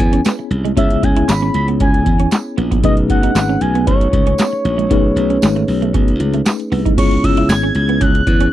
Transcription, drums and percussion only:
0.13 closed hi-hat
0.25 snare, clap, closed hi-hat, tambourine
0.51 closed hi-hat
0.65 closed hi-hat
0.77 kick, closed hi-hat
0.90 closed hi-hat
1.03 kick, closed hi-hat
1.16 closed hi-hat
1.29 snare, clap, closed hi-hat, tambourine
1.54 closed hi-hat
1.68 closed hi-hat
1.80 kick, closed hi-hat
1.94 closed hi-hat
2.06 kick, closed hi-hat
2.19 closed hi-hat
2.31 snare, clap, closed hi-hat, tambourine
2.58 closed hi-hat
2.71 kick, closed hi-hat
2.84 kick, closed hi-hat
2.97 closed hi-hat
3.10 kick, closed hi-hat
3.23 closed hi-hat
3.35 snare, clap, closed hi-hat, tambourine
3.61 closed hi-hat
3.75 closed hi-hat
3.87 kick, closed hi-hat
4.01 closed hi-hat
4.13 kick, closed hi-hat
4.27 closed hi-hat
4.38 snare, clap, closed hi-hat, tambourine
4.65 closed hi-hat
4.79 closed hi-hat
4.91 kick, closed hi-hat
5.17 closed hi-hat
5.30 closed hi-hat
5.42 snare, clap, closed hi-hat, tambourine
5.56 closed hi-hat
5.68 open hi-hat
5.82 closed hi-hat
5.94 kick, closed hi-hat
6.08 closed hi-hat
6.20 closed hi-hat
6.33 closed hi-hat
6.45 snare, clap, closed hi-hat, tambourine
6.59 closed hi-hat
6.72 open hi-hat
6.86 kick, closed hi-hat
6.98 kick, closed hi-hat, crash
7.11 closed hi-hat
7.24 kick, closed hi-hat
7.37 closed hi-hat
7.49 snare, clap, closed hi-hat, tambourine
7.75 closed hi-hat
7.89 closed hi-hat
8.01 kick, closed hi-hat
8.15 closed hi-hat
8.27 kick, closed hi-hat
8.40 closed hi-hat

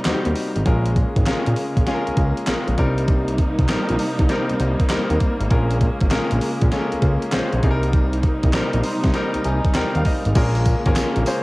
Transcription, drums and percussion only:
0.05 snare, clap, closed hi-hat
0.25 closed hi-hat
0.35 open hi-hat
0.56 closed hi-hat
0.66 kick, closed hi-hat
0.86 closed hi-hat
0.96 kick, closed hi-hat
1.16 kick, closed hi-hat
1.26 snare, clap, closed hi-hat
1.46 closed hi-hat
1.56 open hi-hat
1.77 kick, closed hi-hat
1.87 snare, closed hi-hat
2.07 closed hi-hat
2.17 kick, closed hi-hat
2.37 closed hi-hat
2.47 snare, clap, closed hi-hat
2.68 closed hi-hat
2.78 kick, closed hi-hat
2.98 closed hi-hat
3.08 kick, closed hi-hat
3.28 closed hi-hat
3.38 kick, closed hi-hat
3.59 kick, closed hi-hat
3.68 snare, clap, closed hi-hat
3.89 closed hi-hat
3.99 open hi-hat
4.19 kick, closed hi-hat
4.29 snare, closed hi-hat
4.50 closed hi-hat
4.60 closed hi-hat
4.80 kick, closed hi-hat
4.90 snare, clap, closed hi-hat
5.10 closed hi-hat
5.20 kick, closed hi-hat
5.41 closed hi-hat
5.51 kick, closed hi-hat
5.71 closed hi-hat
5.81 kick, closed hi-hat
6.00 kick, closed hi-hat
6.11 snare, clap, closed hi-hat
6.31 closed hi-hat
6.41 open hi-hat
6.62 kick, closed hi-hat
6.72 snare, closed hi-hat
6.92 closed hi-hat
7.02 kick, closed hi-hat
7.22 closed hi-hat
7.32 snare, clap, closed hi-hat
7.53 closed hi-hat
7.63 kick, closed hi-hat
7.83 closed hi-hat
7.93 kick, closed hi-hat
8.13 closed hi-hat
8.23 kick, closed hi-hat
8.43 kick, closed hi-hat
8.53 snare, clap, closed hi-hat
8.73 closed hi-hat
8.83 open hi-hat
9.04 kick, snare, closed hi-hat
9.14 snare, closed hi-hat
9.34 closed hi-hat
9.44 closed hi-hat
9.65 kick, closed hi-hat
9.74 snare, clap, closed hi-hat
9.95 closed hi-hat
10.05 kick, open hi-hat
10.25 closed hi-hat
10.35 kick, closed hi-hat, crash, tambourine
10.55 closed hi-hat
10.66 kick, closed hi-hat, tambourine
10.86 kick, closed hi-hat
10.96 snare, clap, closed hi-hat, tambourine
11.16 closed hi-hat
11.26 open hi-hat, tambourine

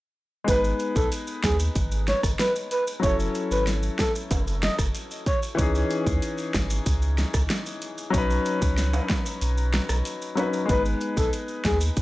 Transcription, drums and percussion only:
0.48 kick, closed hi-hat, maracas
0.64 maracas
0.79 closed hi-hat, maracas
0.96 kick, maracas
1.12 closed hi-hat, maracas
1.27 maracas
1.44 kick, snare, closed hi-hat, maracas
1.59 maracas
1.75 kick, closed hi-hat, maracas
1.92 maracas
2.07 snare, closed hi-hat, maracas
2.23 kick, cross-stick, maracas
2.39 snare, closed hi-hat, maracas
2.56 maracas
2.71 closed hi-hat, maracas
2.87 maracas
3.03 kick, closed hi-hat, maracas
3.20 maracas
3.35 closed hi-hat, maracas
3.51 maracas
3.67 snare, closed hi-hat, maracas
3.83 maracas
3.99 kick, snare, closed hi-hat, maracas
4.15 maracas
4.31 kick, closed hi-hat, high timbale, maracas
4.47 maracas
4.63 snare, closed hi-hat, maracas
4.79 kick, cross-stick, maracas
4.95 closed hi-hat, maracas
5.11 maracas
5.26 kick, closed hi-hat, maracas
5.43 maracas
5.58 kick, closed hi-hat, maracas
5.75 maracas
5.90 closed hi-hat, maracas
6.07 kick, maracas
6.22 closed hi-hat, maracas
6.38 maracas
6.54 kick, snare, closed hi-hat, maracas
6.70 maracas
6.86 kick, closed hi-hat, maracas
7.02 maracas
7.18 snare, closed hi-hat, maracas
7.34 kick, cross-stick, maracas
7.50 snare, closed hi-hat, maracas
7.66 maracas
7.82 closed hi-hat, maracas
7.98 maracas
8.14 kick, closed hi-hat, maracas
8.30 maracas
8.46 closed hi-hat, maracas
8.62 kick, maracas
8.78 snare, closed hi-hat, maracas
8.93 high timbale, maracas
9.10 kick, snare, closed hi-hat, maracas
9.26 maracas
9.41 closed hi-hat, maracas
9.58 maracas
9.73 snare, closed hi-hat, maracas
9.89 cross-stick, maracas
10.05 closed hi-hat, maracas
10.22 maracas
10.37 closed hi-hat, high timbale, maracas
10.53 maracas
10.69 kick, closed hi-hat, maracas
10.85 maracas
11.01 closed hi-hat, maracas
11.17 kick, maracas
11.33 closed hi-hat, maracas
11.48 maracas
11.65 kick, snare, closed hi-hat, maracas
11.81 maracas
11.97 kick, closed hi-hat, maracas

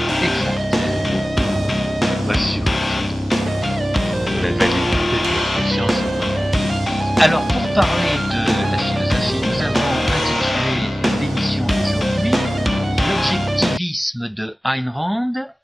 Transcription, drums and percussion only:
0.09 open hi-hat
0.73 snare, open hi-hat
1.37 kick, open hi-hat
2.02 snare, open hi-hat
2.34 kick
2.66 kick, open hi-hat
3.32 snare, open hi-hat
3.96 kick, open hi-hat
4.61 snare, open hi-hat
4.93 kick
5.24 crash
5.89 snare, open hi-hat
6.53 kick, open hi-hat
7.17 snare, open hi-hat
7.50 kick
7.82 kick, open hi-hat
8.48 snare, open hi-hat
9.11 kick, open hi-hat
9.76 snare, open hi-hat
10.08 kick, crash
11.04 snare, open hi-hat
11.69 kick, open hi-hat
12.33 snare, open hi-hat
12.66 kick
12.98 kick, open hi-hat
13.62 snare, open hi-hat

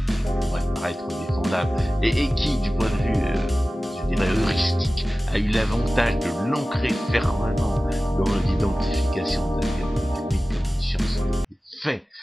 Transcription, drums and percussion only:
0.08 snare, open hi-hat
0.27 closed hi-hat
0.42 open hi-hat
0.60 closed hi-hat
0.76 open hi-hat
1.10 open hi-hat
1.29 kick
1.44 snare, open hi-hat
1.63 kick
1.78 kick, open hi-hat
2.12 kick, open hi-hat
2.31 kick
2.46 open hi-hat
2.80 snare, open hi-hat
2.99 kick
3.14 kick, open hi-hat
3.35 snare
3.49 open hi-hat
3.83 open hi-hat
4.17 snare, open hi-hat
4.26 snare, open hi-hat
4.36 snare, open hi-hat
4.43 snare, open hi-hat
4.51 kick, open hi-hat
4.70 closed hi-hat
4.85 kick, open hi-hat
5.05 snare
5.19 open hi-hat
5.53 snare, open hi-hat
5.72 closed hi-hat
5.87 open hi-hat
6.06 closed hi-hat
6.21 open hi-hat
6.56 open hi-hat
6.74 kick
6.89 snare, open hi-hat
7.08 kick
7.23 kick, open hi-hat
7.58 kick, open hi-hat
7.77 kick
7.92 open hi-hat
8.26 snare, open hi-hat
8.45 kick
8.60 kick, open hi-hat
8.80 snare
8.94 open hi-hat
9.28 open hi-hat
9.62 snare, open hi-hat
9.96 kick, open hi-hat
10.16 closed hi-hat
10.31 kick, open hi-hat
10.50 snare
10.65 open hi-hat
10.99 snare, open hi-hat
11.18 closed hi-hat
11.33 open hi-hat

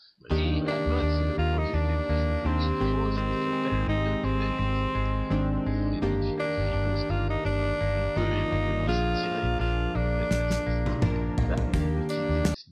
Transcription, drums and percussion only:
10.31 snare
10.50 snare
10.86 high tom
11.02 mid tom
11.38 floor tom
11.58 floor tom
11.73 kick, closed hi-hat
12.09 closed hi-hat
12.45 snare, closed hi-hat

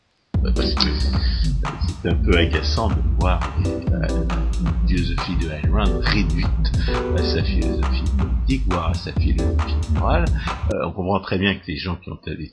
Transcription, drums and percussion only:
0.34 kick
0.56 open hi-hat
0.78 clap
1.00 open hi-hat
1.15 kick, clap
1.44 open hi-hat
1.66 clap
1.88 open hi-hat
2.11 kick
2.33 open hi-hat
2.55 clap
2.77 open hi-hat
2.91 kick, clap
3.21 kick, open hi-hat
3.43 clap
3.65 open hi-hat
3.87 kick
4.09 open hi-hat
4.31 clap
4.53 open hi-hat
4.67 kick, clap
4.97 open hi-hat
5.19 clap
5.42 open hi-hat
5.64 kick
5.86 open hi-hat
6.08 clap
6.30 open hi-hat
6.44 kick, clap
6.74 kick, open hi-hat
6.96 clap
7.18 open hi-hat
7.40 kick
7.62 open hi-hat
7.84 clap
8.06 open hi-hat
8.20 kick, clap
8.50 open hi-hat
8.72 clap
8.94 open hi-hat
9.16 kick
9.38 open hi-hat
9.60 clap
9.83 open hi-hat
9.97 kick, clap
10.27 kick, open hi-hat
10.49 clap

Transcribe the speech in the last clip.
parce que euh, c'est un peu agaçant de voir les, la, philosophie de Ayn Rand réduite à sa philosophie politique, voire à sa philosophie morale. Euh, on comprend très bien que les gens qui ont